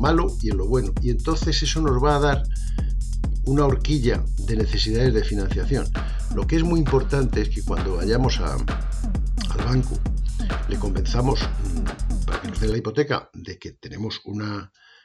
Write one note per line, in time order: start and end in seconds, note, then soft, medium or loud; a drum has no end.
0.06 kick loud
0.06 closed hi-hat medium
0.17 0.28 F1 medium
0.17 closed hi-hat medium
0.28 0.40 F1 loud
0.28 open hi-hat loud
0.40 0.51 F1 medium
0.40 closed hi-hat medium
0.51 kick loud
0.51 closed hi-hat medium
0.63 open hi-hat medium
0.74 0.85 F1 loud
0.74 open hi-hat loud
0.86 0.96 F1 medium
0.86 closed hi-hat medium
0.97 kick loud
0.97 closed hi-hat medium
1.08 1.19 F1 medium
1.08 closed hi-hat medium
1.19 1.30 F1 loud
1.19 open hi-hat loud
1.31 1.42 F1 medium
1.31 closed hi-hat medium
1.42 kick loud
1.42 closed hi-hat medium
1.54 closed hi-hat medium
1.65 1.76 F1 loud
1.65 open hi-hat loud
1.76 1.87 F1 medium
1.76 closed hi-hat medium
1.88 kick loud
1.88 closed hi-hat medium
1.99 2.10 F1 medium
1.99 closed hi-hat medium
2.10 2.21 F1 loud
2.10 open hi-hat loud
2.22 2.33 F1 medium
2.22 closed hi-hat medium
2.33 kick loud
2.33 closed hi-hat medium
2.45 closed hi-hat medium
2.56 2.67 F1 loud
2.56 open hi-hat loud
2.67 2.78 F1 medium
2.67 closed hi-hat medium
2.78 kick loud
2.78 closed hi-hat medium
2.90 3.01 F1 medium
2.90 closed hi-hat medium
3.01 3.12 F1 loud
3.01 open hi-hat loud
3.13 3.24 F1 medium
3.13 closed hi-hat medium
3.24 kick loud
3.24 closed hi-hat medium
3.36 closed hi-hat medium
3.47 3.58 F1 loud
3.47 open hi-hat loud
3.58 3.69 F1 medium
3.58 closed hi-hat medium
3.69 kick loud
3.69 closed hi-hat medium
3.81 3.91 F1 medium
3.81 closed hi-hat medium
3.92 4.03 F1 loud
3.92 open hi-hat loud
4.04 4.15 F1 medium
4.04 closed hi-hat medium
4.15 kick loud
4.15 closed hi-hat medium
4.26 open hi-hat medium
4.38 4.49 F1 loud
4.38 open hi-hat loud
4.49 4.60 F1 medium
4.49 closed hi-hat medium
4.60 kick loud
4.60 closed hi-hat medium
4.72 4.82 F1 medium
4.72 closed hi-hat medium
4.83 4.94 F1 loud
4.83 open hi-hat loud
4.95 5.06 F1 medium
4.95 closed hi-hat medium
5.06 kick loud
5.06 closed hi-hat medium
5.17 closed hi-hat medium
5.28 5.40 F1 loud
5.28 open hi-hat loud
5.40 5.51 F1 medium
5.40 closed hi-hat medium
5.51 kick loud
5.51 closed hi-hat medium
5.63 5.73 F1 medium
5.63 closed hi-hat soft
5.63 mid tom medium
5.74 5.85 F1 loud
5.74 open hi-hat loud
5.86 5.96 F1 medium
5.86 closed hi-hat medium
5.97 kick loud
5.97 clap loud
5.97 closed hi-hat medium
5.97 mid tom medium
6.08 closed hi-hat soft
6.19 6.30 F1 loud
6.19 open hi-hat loud
6.31 6.42 F1 medium
6.31 closed hi-hat soft
6.31 mid tom medium
6.42 kick loud
6.42 closed hi-hat medium
6.54 6.64 F1 medium
6.54 closed hi-hat soft
6.65 6.76 F1 loud
6.65 open hi-hat loud
6.65 mid tom medium
6.76 6.87 F1 medium
6.76 closed hi-hat medium
6.88 kick loud
6.88 clap loud
6.88 closed hi-hat medium
6.99 closed hi-hat soft
6.99 mid tom medium
7.10 7.21 F1 loud
7.10 open hi-hat loud
7.22 7.33 F1 medium
7.22 closed hi-hat soft
7.33 kick loud
7.33 closed hi-hat medium
7.33 mid tom medium
7.45 7.55 F1 medium
7.45 closed hi-hat soft
7.56 7.67 F1 loud
7.56 open hi-hat loud
7.67 7.78 F1 medium
7.67 closed hi-hat soft
7.67 mid tom medium
7.78 kick loud
7.78 clap loud
7.78 closed hi-hat medium
7.90 open hi-hat medium
8.01 8.12 F1 loud
8.01 open hi-hat loud
8.01 mid tom medium
8.13 8.24 F1 medium
8.13 closed hi-hat soft
8.24 kick loud
8.24 closed hi-hat medium
8.36 8.46 F1 medium
8.36 closed hi-hat soft
8.36 mid tom medium
8.47 8.58 F1 loud
8.47 open hi-hat loud
8.58 8.69 F1 medium
8.58 closed hi-hat medium
8.69 kick loud
8.69 clap loud
8.69 closed hi-hat medium
8.69 mid tom medium
8.81 closed hi-hat medium
8.92 9.03 F1 loud
8.92 open hi-hat loud
9.04 9.15 F1 medium
9.04 closed hi-hat soft
9.04 mid tom medium
9.15 kick loud
9.15 closed hi-hat medium
9.27 9.37 F1 medium
9.27 closed hi-hat medium
9.38 9.49 F1 loud
9.38 open hi-hat loud
9.38 mid tom medium
9.49 9.60 F1 medium
9.49 closed hi-hat medium
9.60 kick loud
9.60 clap loud
9.60 closed hi-hat medium
9.72 closed hi-hat medium
9.72 mid tom medium
9.83 9.94 F1 loud
9.83 open hi-hat loud
9.95 10.05 F1 medium
9.95 closed hi-hat medium
10.06 kick loud
10.06 closed hi-hat medium
10.06 mid tom medium
10.17 10.28 F1 medium
10.17 closed hi-hat medium
10.28 10.40 F1 loud
10.28 open hi-hat loud
10.40 10.51 F1 medium
10.40 closed hi-hat medium
10.40 mid tom medium
10.51 kick loud
10.51 clap loud
10.51 closed hi-hat medium
10.63 closed hi-hat medium
10.74 10.85 F1 loud
10.74 open hi-hat loud
10.74 mid tom medium
10.86 10.96 F1 medium
10.86 closed hi-hat medium
10.97 kick loud
10.97 closed hi-hat medium
11.08 11.19 F1 medium
11.08 closed hi-hat medium
11.08 mid tom medium
11.19 11.30 F1 loud
11.19 open hi-hat loud
11.31 11.42 F1 medium
11.31 closed hi-hat medium
11.42 kick loud
11.42 clap loud
11.42 closed hi-hat medium
11.42 mid tom medium
11.54 open hi-hat medium
11.65 11.76 F1 loud
11.65 open hi-hat loud
11.76 11.87 F1 medium
11.76 closed hi-hat medium
11.76 mid tom medium
11.88 clap medium
11.88 closed hi-hat medium
11.99 12.10 F1 medium
11.99 closed hi-hat medium
12.10 12.21 F1 loud
12.10 open hi-hat loud
12.10 mid tom medium
12.22 12.33 F1 medium
12.22 closed hi-hat medium
12.33 clap loud
12.33 closed hi-hat medium
12.45 closed hi-hat medium
12.45 mid tom medium
12.56 12.67 F1 loud
12.56 open hi-hat loud
12.67 12.72 F1 medium
12.67 closed hi-hat medium